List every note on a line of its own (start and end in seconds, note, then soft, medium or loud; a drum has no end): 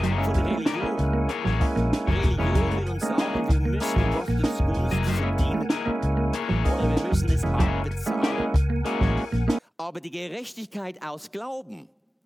0.00 0.13 F#3 medium
0.00 0.23 A#3 medium
0.00 0.23 E4 medium
0.00 9.59 A#4 medium
0.00 9.59 F#5 medium
0.00 9.59 G#5 medium
0.00 closed hi-hat medium
0.04 0.46 F#1 loud
0.04 0.24 G#4 medium
0.04 0.24 C#5 medium
0.18 0.58 G#3 medium
0.18 0.58 A#3 medium
0.18 0.58 C#4 medium
0.18 0.58 E4 loud
0.34 muted clean electric guitar stroke medium
0.34 kick medium
0.34 closed hi-hat medium
0.51 0.60 A3 medium
0.65 0.86 A#3 medium
0.65 0.86 E4 medium
0.65 0.87 G#4 medium
0.65 0.87 D#5 loud
0.65 snare loud
0.65 closed hi-hat medium
0.80 1.30 G#3 medium
0.80 1.31 A#3 medium
0.80 0.92 A#3 medium
0.80 1.31 C#4 medium
0.80 1.31 E4 loud
0.80 muted fingered electric bass stroke soft
0.98 1.26 C#2 medium
0.98 muted clean electric guitar stroke soft
0.98 closed hi-hat medium
1.13 1.23 A#3 medium
1.29 1.44 A#3 medium
1.29 1.44 E4 medium
1.29 1.45 G#4 medium
1.29 1.44 C#5 medium
1.29 closed hi-hat medium
1.44 1.60 A1 loud
1.44 1.54 F#3 medium
1.44 1.65 A#3 medium
1.44 1.64 E4 medium
1.44 1.64 G#4 medium
1.44 1.64 C#5 medium
1.44 snare soft
1.60 2.10 G#3 medium
1.60 2.10 A#3 medium
1.60 2.10 C#4 medium
1.60 2.10 E4 medium
1.60 muted clean electric guitar stroke soft
1.60 kick medium
1.60 open hi-hat medium
1.76 1.91 A#1 loud
1.76 1.86 A#3 medium
1.76 snare soft
1.76 closed hi-hat medium
1.93 snare loud
1.93 closed hi-hat medium
2.07 2.22 F#1 medium
2.07 2.17 F#3 medium
2.07 2.28 A#3 medium
2.07 2.27 E4 medium
2.07 2.27 G#4 medium
2.07 2.27 C#5 medium
2.07 kick medium
2.23 2.38 E1 loud
2.23 muted clean electric guitar stroke soft
2.23 kick medium
2.23 snare soft
2.23 closed hi-hat medium
2.38 2.56 F1 medium
2.38 2.48 E3 medium
2.38 2.78 G#3 medium
2.38 2.78 A#3 medium
2.38 2.55 A#3 medium
2.38 2.78 C#4 medium
2.38 2.79 E4 medium
2.38 2.55 E4 medium
2.38 2.55 G#4 medium
2.38 2.55 C#5 medium
2.55 2.97 F#1 loud
2.55 2.65 F#3 loud
2.55 2.75 A#3 medium
2.55 2.75 E4 medium
2.55 2.75 G#4 medium
2.55 2.75 C#5 medium
2.55 kick loud
2.55 closed hi-hat medium
2.71 closed hi-hat medium
2.87 muted clean electric guitar stroke soft
2.87 closed hi-hat medium
3.01 3.51 G#3 loud
3.01 3.12 A3 medium
3.01 3.52 A#3 medium
3.01 3.52 C#4 medium
3.01 3.52 D#4 loud
3.18 3.38 A#3 medium
3.18 3.38 E4 medium
3.18 3.38 G#4 medium
3.18 3.39 D#5 loud
3.18 snare loud
3.18 closed hi-hat medium
3.34 3.44 A#3 medium
3.34 muted fingered electric bass stroke soft
3.49 3.78 C#2 medium
3.49 muted clean electric guitar stroke soft
3.49 kick loud
3.49 closed hi-hat medium
3.65 3.75 A#3 medium
3.80 4.20 G#3 medium
3.80 4.20 A#3 medium
3.80 3.96 A#3 medium
3.80 4.21 C#4 medium
3.80 4.21 E4 medium
3.80 3.97 E4 medium
3.80 3.97 G#4 medium
3.80 3.97 C#5 medium
3.80 closed hi-hat medium
3.96 4.11 A1 medium
3.96 4.06 F#3 medium
3.96 4.17 A#3 medium
3.96 4.17 E4 medium
3.96 4.17 G#4 medium
3.96 4.16 C#5 medium
3.96 kick medium
3.96 snare soft
4.12 muted clean electric guitar stroke soft
4.12 open hi-hat medium
4.28 4.43 A#1 medium
4.28 4.38 A#3 medium
4.28 snare soft
4.43 4.93 G#3 medium
4.43 4.93 A#3 medium
4.43 4.54 A#3 medium
4.43 4.93 C#4 medium
4.43 4.94 D#4 medium
4.43 snare loud
4.43 closed hi-hat medium
4.60 4.74 F#1 medium
4.60 muted clean electric guitar stroke soft
4.60 kick medium
4.74 4.90 E1 loud
4.74 snare soft
4.74 closed hi-hat medium
4.91 5.08 F1 medium
4.91 5.01 F#3 medium
4.91 5.06 A#3 medium
4.91 5.07 E4 medium
4.91 5.07 G#4 medium
4.91 5.09 D#5 medium
5.07 5.50 F#1 medium
5.07 5.17 F#3 medium
5.07 5.27 A#3 medium
5.07 5.28 E4 medium
5.07 5.28 G#4 medium
5.07 5.28 C#5 medium
5.07 closed hi-hat medium
5.23 5.62 G#3 medium
5.23 5.62 A#3 medium
5.23 5.63 C#4 medium
5.23 5.63 E4 medium
5.38 muted clean electric guitar stroke soft
5.38 kick medium
5.38 closed hi-hat medium
5.54 5.64 A3 medium
5.69 5.89 A#3 medium
5.69 5.89 E4 medium
5.69 5.90 G#4 medium
5.69 5.90 D#5 medium
5.69 snare loud
5.69 closed hi-hat loud
5.86 6.35 G#3 medium
5.86 5.95 A#3 medium
5.86 6.35 A#3 medium
5.86 6.35 C#4 medium
5.86 6.36 E4 medium
5.86 muted fingered electric bass stroke soft
6.02 6.31 C#2 medium
6.02 muted clean electric guitar stroke medium
6.02 closed hi-hat medium
6.17 6.27 A#3 medium
6.33 6.48 A#3 medium
6.33 6.49 E4 medium
6.33 6.48 G#4 medium
6.33 6.47 C#5 medium
6.33 closed hi-hat loud
6.49 6.64 A1 medium
6.49 6.59 F#3 medium
6.49 6.69 A#3 medium
6.49 6.69 E4 medium
6.49 6.68 G#4 medium
6.49 6.68 C#5 medium
6.64 7.14 G#3 medium
6.64 7.14 A#3 medium
6.64 7.14 C#4 medium
6.64 7.14 D#4 loud
6.64 muted clean electric guitar stroke soft
6.64 kick medium
6.64 open hi-hat medium
6.80 6.95 A#1 medium
6.80 6.90 A#3 medium
6.80 snare soft
6.97 snare loud
6.97 closed hi-hat medium
7.12 7.27 F#1 medium
7.12 7.21 F#3 medium
7.12 kick medium
7.28 7.42 E1 loud
7.28 muted clean electric guitar stroke soft
7.28 kick loud
7.28 snare soft
7.28 closed hi-hat medium
7.43 7.60 F1 medium
7.43 7.53 E3 medium
7.43 7.83 G#3 medium
7.43 7.83 A#3 medium
7.43 7.83 C#4 medium
7.43 7.83 E4 medium
7.43 snare soft
7.59 8.02 F#1 loud
7.59 7.69 F#3 loud
7.59 7.79 A#3 medium
7.59 7.80 E4 medium
7.59 7.80 G#4 medium
7.59 7.80 C#5 medium
7.59 kick loud
7.59 closed hi-hat medium
7.91 muted clean electric guitar stroke soft
7.91 closed hi-hat medium
8.06 8.56 G#3 medium
8.06 8.16 A3 medium
8.06 8.56 A#3 medium
8.06 8.56 C#4 medium
8.06 8.56 E4 loud
8.22 8.43 A#3 medium
8.22 8.43 E4 medium
8.22 8.43 G#4 medium
8.22 8.43 D#5 medium
8.22 snare loud
8.22 closed hi-hat medium
8.38 8.48 A#3 medium
8.38 muted fingered electric bass stroke soft
8.54 8.82 C#2 medium
8.54 muted clean electric guitar stroke soft
8.54 kick loud
8.54 closed hi-hat medium
8.70 8.79 A#3 medium
8.85 9.24 G#3 medium
8.85 9.25 A#3 medium
8.85 9.00 A#3 medium
8.85 9.25 C#4 medium
8.85 9.01 E4 medium
8.85 9.25 F#4 medium
8.85 9.00 G#4 medium
8.85 9.00 C#5 medium
8.85 closed hi-hat loud
9.00 9.15 A1 loud
9.00 9.10 F#3 medium
9.00 9.21 A#3 medium
9.00 9.21 E4 medium
9.00 9.20 G#4 medium
9.00 9.20 C#5 medium
9.00 kick medium
9.00 snare soft
9.17 muted clean electric guitar stroke soft
9.17 open hi-hat medium
9.32 9.47 A#1 medium
9.32 9.42 A#3 medium
9.32 snare soft
9.32 closed hi-hat medium
9.47 9.59 G#3 medium
9.47 9.58 A#3 medium
9.47 9.59 A#3 medium
9.47 9.59 C#4 medium
9.47 9.59 E4 medium
9.47 snare loud
9.47 closed hi-hat medium